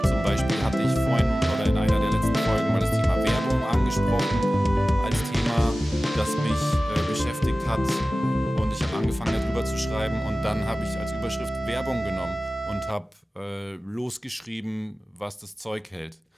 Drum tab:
HH |x-x-x-x-x-x-x-x-|x-x-x-x-x-x-x-x-|x-x-x-x-x-x-x-o-|----------------|
CP |----------------|----------------|----------------|----------------|
SD |----o-------o---|----o-------o---|----o-------o-oo|----o-------o---|
BD |o---------o---o-|o---------o-----|o-------o-o-----|o---------o-----|

HH |----------------|----------------|----------------|
CP |----------------|x---------------|----------------|
SD |----o-------o---|o---------------|----------------|
BD |o---------o---o-|o---------------|----------------|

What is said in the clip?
Zum Beispiel hatte ich vorhin oder in einer der letzten Folgen mal das Thema Werbung angesprochen als Thema, das mich äh, beschäftigt hat. Und ich habe angefangen darüber zu schreiben und dann habe ich als Überschrift Werbung genommen und habe äh, losgeschrieben, was das Zeug hält.